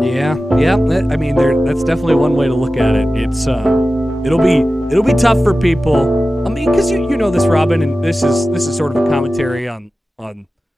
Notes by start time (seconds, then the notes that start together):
Already playing: G2 B3 F4 G4 D5
0.50 A1 A2 C4 F4 A4 E5
1.36 C4 F4 A4 C5
2.09 C4 F4 A4 B4
2.79 A1 A2 C4 G4 A4 E5
3.65 C4 G4 A4 E5
4.38 C4 G4 A4 E5
5.07 B1 B2 B3 F4 A4 D5
5.93 B3 F4 A4 E5
6.66 B3 F4 A4 D5
7.36 G2 B3 F4 G4 D5
8.22 B3 F4 G4 D5
8.95 B3 F4 G4 D5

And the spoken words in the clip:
Yeah, yeah. I mean, there that's definitely one way to look at it. It's um, it'll be it'll be tough for people. I mean, because you you know this, Robin, and this is this is sort of a commentary on on,